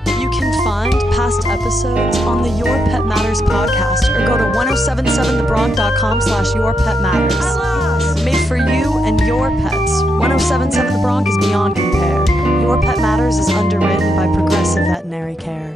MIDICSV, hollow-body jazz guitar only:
0, 0, Header, 1, 2, 480
1, 0, Start_track
1, 0, Key_signature, -3, "minor"
1, 0, Tempo, 515464
1, 541, Time_signature, 4, 2, 24, 8
1, 13917, End_track
2, 0, Start_track
2, 0, Title_t, "Hollow-body jazz guitar"
2, 0, Program_c, 0, 26
2, 1821, Note_on_c, 0, 51, 59
2, 1828, Note_on_c, 0, 56, 61
2, 1832, Note_on_c, 0, 60, 67
2, 2431, Note_off_c, 0, 51, 0
2, 2434, Note_off_c, 0, 56, 0
2, 2436, Note_off_c, 0, 60, 0
2, 2467, Note_on_c, 0, 51, 45
2, 2470, Note_on_c, 0, 56, 45
2, 2476, Note_on_c, 0, 60, 47
2, 2754, Note_off_c, 0, 51, 0
2, 2756, Note_off_c, 0, 56, 0
2, 2758, Note_off_c, 0, 60, 0
2, 3260, Note_on_c, 0, 51, 49
2, 3262, Note_on_c, 0, 56, 55
2, 3267, Note_on_c, 0, 60, 53
2, 3406, Note_off_c, 0, 51, 0
2, 3407, Note_off_c, 0, 56, 0
2, 3410, Note_off_c, 0, 60, 0
2, 3899, Note_on_c, 0, 51, 54
2, 3901, Note_on_c, 0, 56, 54
2, 3910, Note_on_c, 0, 60, 63
2, 4191, Note_off_c, 0, 51, 0
2, 4192, Note_off_c, 0, 56, 0
2, 4197, Note_off_c, 0, 60, 0
2, 4699, Note_on_c, 0, 51, 58
2, 4705, Note_on_c, 0, 58, 56
2, 4712, Note_on_c, 0, 62, 56
2, 5152, Note_off_c, 0, 51, 0
2, 5155, Note_off_c, 0, 58, 0
2, 5158, Note_off_c, 0, 62, 0
2, 5178, Note_on_c, 0, 51, 58
2, 5182, Note_on_c, 0, 58, 67
2, 5191, Note_on_c, 0, 62, 66
2, 5327, Note_off_c, 0, 51, 0
2, 5329, Note_off_c, 0, 58, 0
2, 5333, Note_off_c, 0, 62, 0
2, 6633, Note_on_c, 0, 58, 71
2, 6634, Note_on_c, 0, 51, 63
2, 6642, Note_on_c, 0, 62, 63
2, 6775, Note_off_c, 0, 58, 0
2, 6776, Note_off_c, 0, 51, 0
2, 6780, Note_off_c, 0, 62, 0
2, 8070, Note_on_c, 0, 55, 56
2, 8072, Note_on_c, 0, 60, 67
2, 8079, Note_on_c, 0, 63, 65
2, 8215, Note_off_c, 0, 55, 0
2, 8216, Note_off_c, 0, 60, 0
2, 8219, Note_off_c, 0, 63, 0
2, 9508, Note_on_c, 0, 55, 65
2, 9516, Note_on_c, 0, 60, 70
2, 9521, Note_on_c, 0, 63, 63
2, 9654, Note_off_c, 0, 55, 0
2, 9657, Note_off_c, 0, 60, 0
2, 9660, Note_off_c, 0, 63, 0
2, 9989, Note_on_c, 0, 53, 65
2, 9992, Note_on_c, 0, 59, 76
2, 10000, Note_on_c, 0, 62, 70
2, 10134, Note_off_c, 0, 53, 0
2, 10136, Note_off_c, 0, 59, 0
2, 10139, Note_off_c, 0, 62, 0
2, 10945, Note_on_c, 0, 53, 50
2, 10946, Note_on_c, 0, 59, 55
2, 10956, Note_on_c, 0, 62, 54
2, 11554, Note_off_c, 0, 53, 0
2, 11555, Note_off_c, 0, 59, 0
2, 11560, Note_off_c, 0, 62, 0
2, 11593, Note_on_c, 0, 53, 58
2, 11593, Note_on_c, 0, 59, 56
2, 11601, Note_on_c, 0, 62, 55
2, 11879, Note_off_c, 0, 53, 0
2, 11879, Note_off_c, 0, 59, 0
2, 11883, Note_off_c, 0, 62, 0
2, 12859, Note_on_c, 0, 51, 70
2, 12863, Note_on_c, 0, 56, 63
2, 12871, Note_on_c, 0, 60, 70
2, 13467, Note_off_c, 0, 51, 0
2, 13469, Note_off_c, 0, 56, 0
2, 13473, Note_off_c, 0, 60, 0
2, 13512, Note_on_c, 0, 51, 46
2, 13519, Note_on_c, 0, 56, 49
2, 13527, Note_on_c, 0, 60, 47
2, 13794, Note_off_c, 0, 51, 0
2, 13798, Note_off_c, 0, 56, 0
2, 13802, Note_off_c, 0, 60, 0
2, 13917, End_track
0, 0, End_of_file